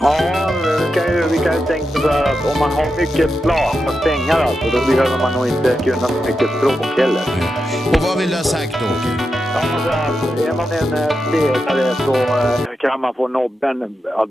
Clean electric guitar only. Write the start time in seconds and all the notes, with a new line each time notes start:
0.04 E5
0.19 G5
0.34 E5
0.48 C5
0.64 E5
0.78 C5
0.93 C#5
1.96 E5
2.26 C5
2.40 A4
2.55 A4
3.58 A5
3.72 G5
3.87 E5
4.02 D5
4.17 C#5
4.31 C5
4.46 A4
4.61 G4
4.76 E4
4.91 D4
5.06 F#4
6.40 A3 D4
6.69 A3 E4
6.83 D4 F#4
6.98 D4 F#4
7.27 A3 E4
7.41 B3 D4
8.74 B3 E4
9.19 D4 F#4
9.33 B3 F#4
9.62 B3 E4
9.77 A3 C#4
11.10 A3 D4
11.54 D4 F#4
11.70 D4 F#4
11.99 A3 E4
12.14 B3 D4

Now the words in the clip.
Ja, vi kan, ju, vi kan ju tänka så här att om man har mycket plata pengar alltså, då behöver man nog inte kunna så mycket språk heller. Och vad vill du ha sagt Åke? Ja, så att är man en eh, städare så eh, kan man få nobben att